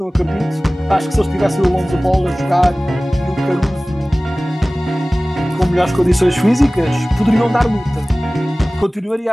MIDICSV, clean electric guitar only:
0, 0, Header, 1, 3, 480
1, 0, Start_track
1, 0, Key_signature, -6, "minor"
1, 0, Tempo, 497100
1, 140, Time_signature, 4, 2, 24, 8
1, 8525, End_track
2, 0, Start_track
2, 0, Title_t, "Clean electric guitar"
2, 0, Program_c, 0, 27
2, 263, Note_on_c, 0, 77, 70
2, 272, Note_on_c, 0, 70, 71
2, 279, Note_on_c, 0, 66, 57
2, 281, Note_on_c, 0, 61, 62
2, 367, Note_off_c, 0, 61, 0
2, 379, Note_off_c, 0, 66, 0
2, 379, Note_on_c, 0, 61, 50
2, 383, Note_off_c, 0, 70, 0
2, 387, Note_off_c, 0, 77, 0
2, 391, Note_on_c, 0, 66, 56
2, 394, Note_on_c, 0, 70, 61
2, 398, Note_on_c, 0, 77, 57
2, 499, Note_off_c, 0, 77, 0
2, 505, Note_off_c, 0, 70, 0
2, 514, Note_off_c, 0, 66, 0
2, 534, Note_off_c, 0, 61, 0
2, 861, Note_on_c, 0, 61, 68
2, 871, Note_on_c, 0, 66, 81
2, 875, Note_on_c, 0, 70, 70
2, 881, Note_on_c, 0, 77, 74
2, 981, Note_off_c, 0, 77, 0
2, 990, Note_off_c, 0, 70, 0
2, 994, Note_off_c, 0, 66, 0
2, 1053, Note_off_c, 0, 61, 0
2, 1337, Note_on_c, 0, 61, 89
2, 1345, Note_on_c, 0, 66, 80
2, 1350, Note_on_c, 0, 70, 76
2, 1357, Note_on_c, 0, 77, 93
2, 1453, Note_off_c, 0, 77, 0
2, 1458, Note_off_c, 0, 70, 0
2, 1464, Note_on_c, 0, 77, 50
2, 1466, Note_off_c, 0, 66, 0
2, 1470, Note_off_c, 0, 61, 0
2, 1470, Note_on_c, 0, 70, 50
2, 1478, Note_on_c, 0, 66, 53
2, 1482, Note_on_c, 0, 61, 44
2, 1569, Note_off_c, 0, 61, 0
2, 1577, Note_off_c, 0, 66, 0
2, 1578, Note_off_c, 0, 70, 0
2, 1580, Note_off_c, 0, 77, 0
2, 1705, Note_on_c, 0, 77, 61
2, 1714, Note_on_c, 0, 70, 64
2, 1719, Note_on_c, 0, 66, 57
2, 1725, Note_on_c, 0, 61, 42
2, 1808, Note_off_c, 0, 61, 0
2, 1814, Note_off_c, 0, 66, 0
2, 1819, Note_on_c, 0, 61, 65
2, 1821, Note_off_c, 0, 70, 0
2, 1826, Note_off_c, 0, 77, 0
2, 1826, Note_on_c, 0, 66, 68
2, 1833, Note_on_c, 0, 70, 69
2, 1838, Note_on_c, 0, 77, 69
2, 1941, Note_off_c, 0, 77, 0
2, 1948, Note_off_c, 0, 70, 0
2, 1954, Note_off_c, 0, 66, 0
2, 2013, Note_off_c, 0, 61, 0
2, 2182, Note_on_c, 0, 77, 75
2, 2190, Note_on_c, 0, 71, 73
2, 2194, Note_on_c, 0, 68, 68
2, 2199, Note_on_c, 0, 61, 65
2, 2285, Note_off_c, 0, 61, 0
2, 2293, Note_off_c, 0, 68, 0
2, 2296, Note_on_c, 0, 61, 57
2, 2300, Note_off_c, 0, 71, 0
2, 2304, Note_off_c, 0, 77, 0
2, 2305, Note_on_c, 0, 68, 73
2, 2312, Note_on_c, 0, 71, 66
2, 2316, Note_on_c, 0, 77, 69
2, 2408, Note_off_c, 0, 77, 0
2, 2416, Note_off_c, 0, 71, 0
2, 2424, Note_off_c, 0, 68, 0
2, 2452, Note_off_c, 0, 61, 0
2, 2775, Note_on_c, 0, 61, 69
2, 2782, Note_on_c, 0, 68, 73
2, 2787, Note_on_c, 0, 71, 80
2, 2793, Note_on_c, 0, 77, 70
2, 2894, Note_off_c, 0, 77, 0
2, 2903, Note_off_c, 0, 71, 0
2, 2909, Note_off_c, 0, 68, 0
2, 2974, Note_off_c, 0, 61, 0
2, 3253, Note_on_c, 0, 61, 81
2, 3258, Note_on_c, 0, 68, 84
2, 3266, Note_on_c, 0, 71, 92
2, 3271, Note_on_c, 0, 77, 104
2, 3370, Note_off_c, 0, 77, 0
2, 3376, Note_off_c, 0, 71, 0
2, 3382, Note_off_c, 0, 68, 0
2, 3382, Note_on_c, 0, 77, 56
2, 3387, Note_on_c, 0, 71, 59
2, 3388, Note_off_c, 0, 61, 0
2, 3394, Note_on_c, 0, 68, 52
2, 3400, Note_on_c, 0, 61, 46
2, 3483, Note_off_c, 0, 61, 0
2, 3489, Note_off_c, 0, 68, 0
2, 3495, Note_off_c, 0, 71, 0
2, 3499, Note_off_c, 0, 77, 0
2, 4104, Note_on_c, 0, 77, 80
2, 4111, Note_on_c, 0, 70, 65
2, 4119, Note_on_c, 0, 66, 59
2, 4123, Note_on_c, 0, 61, 56
2, 4200, Note_off_c, 0, 61, 0
2, 4207, Note_off_c, 0, 66, 0
2, 4212, Note_on_c, 0, 61, 55
2, 4213, Note_off_c, 0, 70, 0
2, 4218, Note_on_c, 0, 66, 60
2, 4220, Note_off_c, 0, 77, 0
2, 4224, Note_on_c, 0, 70, 57
2, 4231, Note_on_c, 0, 77, 58
2, 4329, Note_off_c, 0, 77, 0
2, 4340, Note_off_c, 0, 70, 0
2, 4344, Note_off_c, 0, 66, 0
2, 4370, Note_off_c, 0, 61, 0
2, 4696, Note_on_c, 0, 61, 76
2, 4705, Note_on_c, 0, 66, 70
2, 4708, Note_on_c, 0, 70, 80
2, 4715, Note_on_c, 0, 77, 84
2, 4815, Note_off_c, 0, 77, 0
2, 4822, Note_off_c, 0, 70, 0
2, 4828, Note_off_c, 0, 66, 0
2, 4891, Note_off_c, 0, 61, 0
2, 5172, Note_on_c, 0, 61, 88
2, 5178, Note_on_c, 0, 66, 83
2, 5185, Note_on_c, 0, 70, 90
2, 5188, Note_on_c, 0, 77, 91
2, 5289, Note_off_c, 0, 77, 0
2, 5296, Note_off_c, 0, 70, 0
2, 5301, Note_off_c, 0, 66, 0
2, 5301, Note_on_c, 0, 77, 49
2, 5307, Note_on_c, 0, 70, 55
2, 5308, Note_off_c, 0, 61, 0
2, 5312, Note_on_c, 0, 66, 51
2, 5319, Note_on_c, 0, 61, 49
2, 5408, Note_off_c, 0, 61, 0
2, 5413, Note_off_c, 0, 66, 0
2, 5415, Note_off_c, 0, 70, 0
2, 5420, Note_off_c, 0, 77, 0
2, 5542, Note_on_c, 0, 77, 62
2, 5549, Note_on_c, 0, 70, 60
2, 5552, Note_on_c, 0, 66, 57
2, 5560, Note_on_c, 0, 61, 53
2, 5644, Note_off_c, 0, 61, 0
2, 5652, Note_off_c, 0, 66, 0
2, 5656, Note_on_c, 0, 61, 69
2, 5660, Note_off_c, 0, 70, 0
2, 5662, Note_off_c, 0, 77, 0
2, 5664, Note_on_c, 0, 66, 65
2, 5671, Note_on_c, 0, 70, 63
2, 5674, Note_on_c, 0, 77, 77
2, 5775, Note_off_c, 0, 77, 0
2, 5784, Note_off_c, 0, 70, 0
2, 5791, Note_off_c, 0, 66, 0
2, 5851, Note_off_c, 0, 61, 0
2, 6024, Note_on_c, 0, 78, 79
2, 6030, Note_on_c, 0, 73, 71
2, 6039, Note_on_c, 0, 68, 65
2, 6044, Note_on_c, 0, 63, 65
2, 6124, Note_off_c, 0, 63, 0
2, 6131, Note_off_c, 0, 68, 0
2, 6135, Note_on_c, 0, 63, 54
2, 6138, Note_off_c, 0, 73, 0
2, 6143, Note_on_c, 0, 68, 56
2, 6146, Note_off_c, 0, 78, 0
2, 6150, Note_on_c, 0, 73, 61
2, 6158, Note_on_c, 0, 78, 62
2, 6253, Note_off_c, 0, 78, 0
2, 6260, Note_off_c, 0, 73, 0
2, 6266, Note_off_c, 0, 68, 0
2, 6292, Note_off_c, 0, 63, 0
2, 6614, Note_on_c, 0, 63, 74
2, 6620, Note_on_c, 0, 68, 71
2, 6626, Note_on_c, 0, 73, 79
2, 6634, Note_on_c, 0, 78, 79
2, 6734, Note_off_c, 0, 78, 0
2, 6742, Note_off_c, 0, 73, 0
2, 6746, Note_off_c, 0, 68, 0
2, 6810, Note_off_c, 0, 63, 0
2, 7089, Note_on_c, 0, 63, 74
2, 7097, Note_on_c, 0, 68, 79
2, 7101, Note_on_c, 0, 73, 76
2, 7109, Note_on_c, 0, 78, 76
2, 7206, Note_off_c, 0, 78, 0
2, 7212, Note_off_c, 0, 73, 0
2, 7217, Note_off_c, 0, 68, 0
2, 7217, Note_on_c, 0, 78, 56
2, 7223, Note_on_c, 0, 73, 46
2, 7224, Note_off_c, 0, 63, 0
2, 7229, Note_on_c, 0, 68, 43
2, 7235, Note_on_c, 0, 63, 48
2, 7327, Note_off_c, 0, 63, 0
2, 7331, Note_off_c, 0, 68, 0
2, 7335, Note_off_c, 0, 73, 0
2, 7339, Note_off_c, 0, 78, 0
2, 7945, Note_on_c, 0, 77, 67
2, 7949, Note_on_c, 0, 70, 72
2, 7955, Note_on_c, 0, 66, 61
2, 7961, Note_on_c, 0, 61, 50
2, 8040, Note_off_c, 0, 61, 0
2, 8047, Note_off_c, 0, 66, 0
2, 8051, Note_on_c, 0, 61, 61
2, 8052, Note_off_c, 0, 70, 0
2, 8057, Note_off_c, 0, 77, 0
2, 8059, Note_on_c, 0, 66, 63
2, 8063, Note_on_c, 0, 70, 63
2, 8068, Note_on_c, 0, 77, 63
2, 8166, Note_off_c, 0, 77, 0
2, 8174, Note_off_c, 0, 70, 0
2, 8178, Note_off_c, 0, 66, 0
2, 8210, Note_off_c, 0, 61, 0
2, 8525, End_track
3, 0, Start_track
3, 0, Title_t, "Muted clean electric guitar strokes"
3, 144, Note_on_c, 9, 29, 37
3, 240, Note_off_c, 9, 29, 0
3, 511, Note_on_c, 9, 29, 40
3, 607, Note_off_c, 9, 29, 0
3, 625, Note_on_c, 9, 29, 45
3, 722, Note_off_c, 9, 29, 0
3, 757, Note_on_c, 9, 29, 40
3, 853, Note_off_c, 9, 29, 0
3, 992, Note_on_c, 9, 29, 48
3, 1089, Note_off_c, 9, 29, 0
3, 1102, Note_on_c, 9, 29, 39
3, 1199, Note_off_c, 9, 29, 0
3, 1233, Note_on_c, 9, 29, 38
3, 1329, Note_off_c, 9, 29, 0
3, 1580, Note_on_c, 9, 29, 34
3, 1677, Note_off_c, 9, 29, 0
3, 1952, Note_on_c, 9, 29, 49
3, 2049, Note_off_c, 9, 29, 0
3, 2056, Note_on_c, 9, 29, 48
3, 2153, Note_off_c, 9, 29, 0
3, 2419, Note_on_c, 9, 29, 46
3, 2516, Note_off_c, 9, 29, 0
3, 2539, Note_on_c, 9, 29, 38
3, 2635, Note_off_c, 9, 29, 0
3, 2665, Note_on_c, 9, 29, 37
3, 2761, Note_off_c, 9, 29, 0
3, 2906, Note_on_c, 9, 29, 49
3, 3003, Note_off_c, 9, 29, 0
3, 3024, Note_on_c, 9, 29, 44
3, 3120, Note_off_c, 9, 29, 0
3, 3146, Note_on_c, 9, 29, 51
3, 3242, Note_off_c, 9, 29, 0
3, 3624, Note_on_c, 9, 29, 40
3, 3720, Note_off_c, 9, 29, 0
3, 3862, Note_on_c, 9, 29, 44
3, 3958, Note_off_c, 9, 29, 0
3, 3976, Note_on_c, 9, 29, 39
3, 4073, Note_off_c, 9, 29, 0
3, 4341, Note_on_c, 9, 29, 47
3, 4438, Note_off_c, 9, 29, 0
3, 4457, Note_on_c, 9, 29, 43
3, 4553, Note_off_c, 9, 29, 0
3, 4586, Note_on_c, 9, 29, 40
3, 4683, Note_off_c, 9, 29, 0
3, 4826, Note_on_c, 9, 29, 43
3, 4923, Note_off_c, 9, 29, 0
3, 4943, Note_on_c, 9, 29, 36
3, 5040, Note_off_c, 9, 29, 0
3, 5070, Note_on_c, 9, 29, 44
3, 5167, Note_off_c, 9, 29, 0
3, 5787, Note_on_c, 9, 29, 37
3, 5883, Note_off_c, 9, 29, 0
3, 5900, Note_on_c, 9, 29, 40
3, 5996, Note_off_c, 9, 29, 0
3, 6265, Note_on_c, 9, 29, 39
3, 6361, Note_off_c, 9, 29, 0
3, 6379, Note_on_c, 9, 29, 36
3, 6476, Note_off_c, 9, 29, 0
3, 6504, Note_on_c, 9, 29, 43
3, 6600, Note_off_c, 9, 29, 0
3, 6745, Note_on_c, 9, 29, 43
3, 6842, Note_off_c, 9, 29, 0
3, 6859, Note_on_c, 9, 29, 38
3, 6956, Note_off_c, 9, 29, 0
3, 6982, Note_on_c, 9, 29, 38
3, 7079, Note_off_c, 9, 29, 0
3, 7346, Note_on_c, 9, 29, 46
3, 7443, Note_off_c, 9, 29, 0
3, 7472, Note_on_c, 9, 29, 39
3, 7568, Note_off_c, 9, 29, 0
3, 7706, Note_on_c, 9, 29, 43
3, 7803, Note_off_c, 9, 29, 0
3, 7816, Note_on_c, 9, 29, 41
3, 7913, Note_off_c, 9, 29, 0
3, 8177, Note_on_c, 9, 29, 42
3, 8274, Note_off_c, 9, 29, 0
3, 8295, Note_on_c, 9, 29, 36
3, 8391, Note_off_c, 9, 29, 0
3, 8425, Note_on_c, 9, 29, 39
3, 8521, Note_off_c, 9, 29, 0
3, 8525, End_track
0, 0, End_of_file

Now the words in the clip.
não acredito. Acho que se eles tivessem o Lonzo Ball a jogar e um Caruso com melhores condições físicas, poderiam dar luta. Continuaria